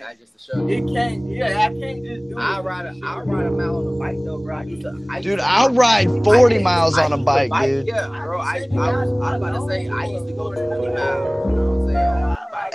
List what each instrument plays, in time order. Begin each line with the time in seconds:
0.53 tine electric piano C3 G3 D4
0.57 tine electric piano D#4 F4 A#4
3.25 tine electric piano C3 G3 D4 D#4
3.30 tine electric piano F4 G#4
3.38 tine electric piano A#4
5.99 tine electric piano G#2 A#3 C#4
6.03 tine electric piano B3 D#4 F#4 A#4
8.71 tine electric piano G#2 B3 C#4
8.75 tine electric piano D#4 F#4 B4
10.56 tine electric piano F4 A#4 D#5
10.79 tine electric piano F#4 B4
11.02 tine electric piano G#4 C#5 A#5
11.25 tine electric piano A#4 D#5
11.44 analog synth bass C2, tine electric piano G3 C4 D#4
11.49 tine electric piano F4 A4
11.57 tine electric piano A#4
11.94 soft synth lead F5